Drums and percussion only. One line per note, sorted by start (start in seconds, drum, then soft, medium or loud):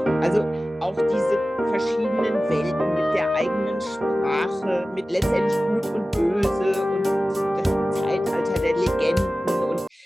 5.22 kick medium
5.22 closed hi-hat medium
5.53 closed hi-hat medium
5.83 closed hi-hat medium
6.13 kick medium
6.13 closed hi-hat medium
6.43 kick medium
6.43 closed hi-hat medium
6.74 closed hi-hat medium
7.05 closed hi-hat medium
7.35 closed hi-hat medium
7.65 kick medium
7.65 closed hi-hat medium
7.95 closed hi-hat medium
8.26 closed hi-hat medium
8.56 kick medium
8.56 closed hi-hat medium
8.86 kick medium
8.86 closed hi-hat medium
9.17 kick medium
9.17 closed hi-hat medium
9.48 closed hi-hat medium
9.78 closed hi-hat medium